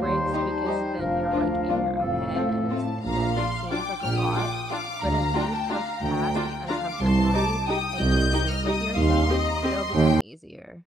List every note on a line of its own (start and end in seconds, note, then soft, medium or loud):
0.01 0.28 D#2 medium
0.01 0.98 G3 medium
0.01 1.02 D#4 soft
0.01 1.01 C5 soft
0.01 0.50 C6 medium
0.33 0.46 G3 soft
0.33 0.46 D#4 soft
0.33 0.42 D#4 soft
0.33 0.41 G4 soft
0.33 0.42 C5 soft
0.51 0.67 A5 medium
0.65 0.80 G3 soft
0.65 0.76 D#4 soft
0.65 0.80 D#4 soft
0.65 0.73 G4 soft
0.65 0.76 C5 soft
0.65 1.00 G5 medium
0.99 1.27 F1 soft
0.99 1.27 F2 medium
0.99 2.84 F3 soft
0.99 1.74 D4 soft
0.99 1.74 A#4 soft
0.99 2.85 F5 medium
1.32 1.66 D2 medium
1.32 1.47 A#3 soft
1.32 1.41 D4 soft
1.32 1.47 D4 soft
1.32 1.40 F4 soft
1.32 1.41 A#4 soft
1.67 2.02 C2 medium
1.67 1.82 A#3 soft
1.67 1.77 D4 soft
1.67 1.82 D4 soft
1.67 1.75 F4 soft
1.67 1.78 A#4 soft
2.01 2.29 F1 soft
2.01 3.04 A2 medium
2.01 2.84 C4 soft
2.01 2.83 A4 soft
2.34 2.47 A3 soft
2.34 2.47 C4 soft
2.34 2.43 C4 soft
2.34 2.42 F4 soft
2.34 2.43 A4 soft
2.70 2.84 A3 soft
2.70 2.79 C4 soft
2.70 2.83 C4 soft
2.70 2.78 F4 soft
2.70 2.78 A4 soft
2.70 3.01 A5 medium
3.03 3.31 A#1 medium
3.03 3.31 A#2 medium
3.03 3.67 F5 medium
3.03 3.36 A#5 medium
3.35 3.45 D4 medium
3.35 3.45 F4 medium
3.35 3.69 C6 medium
3.69 3.79 D4 medium
3.69 3.79 F4 medium
3.69 4.70 G5 medium
3.69 4.02 D6 medium
4.01 4.30 A#1 medium
4.01 4.31 A#2 medium
4.01 4.18 F6 medium
4.18 4.35 D#6 medium
4.35 4.44 D4 soft
4.35 4.44 F4 medium
4.35 4.53 D6 medium
4.53 4.70 D#6 medium
4.69 4.78 D4 medium
4.69 4.78 F4 soft
4.69 5.35 F5 medium
4.69 5.02 D6 medium
5.02 5.29 D2 medium
5.02 5.52 A#5 medium
5.35 5.43 D4 medium
5.35 5.43 F4 medium
5.35 5.70 G5 medium
5.53 5.70 A5 medium
5.69 5.78 D4 medium
5.69 5.78 F4 medium
5.69 6.02 F5 medium
5.69 6.51 A#5 medium
6.01 6.28 D2 medium
6.01 6.67 G5 medium
6.34 6.43 D4 medium
6.34 6.42 F4 medium
6.68 6.77 D4 medium
6.68 6.77 F4 medium
6.68 7.00 F5 medium
6.68 6.75 A#5 medium
6.86 7.01 D6 medium
7.00 7.27 C2 medium
7.00 7.28 C2 medium
7.00 7.66 A5 medium
7.00 7.33 C6 medium
7.33 7.42 D#4 medium
7.33 7.42 G4 medium
7.33 7.66 D6 medium
7.67 7.76 D#4 medium
7.67 7.77 G4 medium
7.67 7.99 G5 medium
7.67 7.98 D#6 loud
7.98 8.25 C2 medium
7.98 8.26 C2 medium
7.98 8.29 D#5 medium
7.98 8.48 G6 loud
8.30 8.40 D#4 medium
8.30 8.40 G4 medium
8.30 8.95 D#5 medium
8.49 8.65 F6 medium
8.66 8.74 D#4 medium
8.66 8.74 G4 medium
8.66 8.96 D#6 medium
8.95 9.23 D#2 medium
8.95 9.28 F5 medium
8.95 9.47 C6 loud
9.29 9.37 C4 medium
9.29 9.37 G4 medium
9.29 9.93 D#5 medium
9.47 9.63 A#5 medium
9.63 9.71 C4 medium
9.63 9.71 G4 medium
9.63 10.21 C6 loud
9.93 10.20 D#2 medium
9.93 10.21 G5 medium